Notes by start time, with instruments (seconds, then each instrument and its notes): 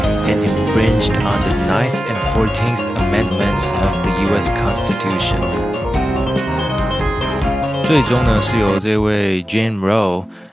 0.03 picked electric bass G#1, clean electric guitar G#2 D#5, kick, ride
0.15 picked electric bass D#2
0.24 clean electric guitar D#3 C5, snare, ride
0.35 picked electric bass G#2, clean electric guitar G#4
0.46 picked electric bass F#1, clean electric guitar C4, snare, ride
0.57 clean electric guitar G#4
0.67 clean electric guitar D#4 A#4, ride
0.79 clean electric guitar C5
0.88 picked electric bass G#2, clean electric guitar G#2, kick, snare
0.98 picked electric bass G#1, clean electric guitar G#4, snare
1.09 clean electric guitar C4 C5, high tom
1.18 clean electric guitar D#4, mid tom
1.29 picked electric bass C2, clean electric guitar C4 D#5, mid tom
1.40 clean electric guitar F5, floor tom
1.50 picked electric bass C#2, clean electric guitar C#3 C#4 F4, kick, crash
1.70 picked electric bass C#3, clean electric guitar C#5, snare, closed hi-hat
1.84 clean electric guitar C5
1.93 clean electric guitar F4, snare, closed hi-hat
2.05 clean electric guitar A#4
2.14 clean electric guitar F3 G#3 C#5, closed hi-hat
2.24 picked electric bass C#2, clean electric guitar F5
2.35 picked electric bass C2, clean electric guitar C#4, kick, closed hi-hat
2.45 picked electric bass G#1, clean electric guitar C#5
2.57 clean electric guitar F4 G#4, closed hi-hat
2.77 clean electric guitar G#2 C#4 C#5, closed hi-hat
2.89 clean electric guitar A#4
2.98 clean electric guitar F#2 C#4 F4, picked electric bass F#2, kick, closed hi-hat
3.20 clean electric guitar C#5, closed hi-hat
3.30 picked electric bass F#2, clean electric guitar C5
3.41 clean electric guitar F4, snare, closed hi-hat
3.51 picked electric bass C#2, clean electric guitar A#4
3.63 clean electric guitar F#3 A#3 C#5, snare, closed hi-hat
3.73 picked electric bass F#2, clean electric guitar F5
3.83 clean electric guitar C#4, kick, closed hi-hat
3.93 picked electric bass F2, clean electric guitar C#5
4.04 clean electric guitar F4 A#4, kick, closed hi-hat
4.25 picked electric bass F2, clean electric guitar C#3 C#4 C#5, closed hi-hat
4.36 clean electric guitar A#4
4.46 picked electric bass A#1, clean electric guitar A#2 C#4 F4, kick, closed hi-hat
4.67 picked electric bass A#2, clean electric guitar C#5, snare, closed hi-hat
4.78 clean electric guitar C5
4.89 clean electric guitar F4, snare, closed hi-hat
4.99 clean electric guitar A#4
5.10 clean electric guitar F3 G#3 C#5, closed hi-hat
5.20 picked electric bass A#1, clean electric guitar F5
5.30 picked electric bass G#1, clean electric guitar F#2, kick, closed hi-hat
5.41 picked electric bass F2, clean electric guitar C#5
5.52 clean electric guitar G#2 G#4, snare, closed hi-hat
5.73 clean electric guitar A#2 C#5, closed hi-hat
5.85 clean electric guitar A#4
5.93 picked electric bass C2, clean electric guitar C3 C4 F#4, kick, closed hi-hat
6.16 clean electric guitar C#5, closed hi-hat
6.26 picked electric bass C2, clean electric guitar C5
6.36 clean electric guitar F#4, snare, closed hi-hat
6.47 picked electric bass D#2, clean electric guitar A#4
6.57 clean electric guitar D#3 G#3 C5, closed hi-hat
6.68 picked electric bass C2, clean electric guitar D#5
6.78 clean electric guitar C4, kick, snare, closed hi-hat
6.89 picked electric bass F#1, clean electric guitar C5
7.00 clean electric guitar G#4, kick, closed hi-hat
7.20 picked electric bass C2, clean electric guitar C3 C4 C5, snare, closed hi-hat
7.32 clean electric guitar G#4
7.41 picked electric bass C#2, clean electric guitar C#3 C#4 F4, kick, closed hi-hat
7.62 picked electric bass C#3, clean electric guitar C#5, closed hi-hat
7.74 clean electric guitar C5
7.84 clean electric guitar F4, snare, closed hi-hat
7.95 clean electric guitar A#4
8.04 clean electric guitar F3 G#3 C#5, closed hi-hat
8.15 picked electric bass C#2, clean electric guitar F5
8.26 picked electric bass C2, clean electric guitar C#4, kick, snare, closed hi-hat
8.36 picked electric bass G#1, clean electric guitar C#5
8.47 clean electric guitar F4 G#4, closed hi-hat
8.67 clean electric guitar G#2 C#4 C#5, closed hi-hat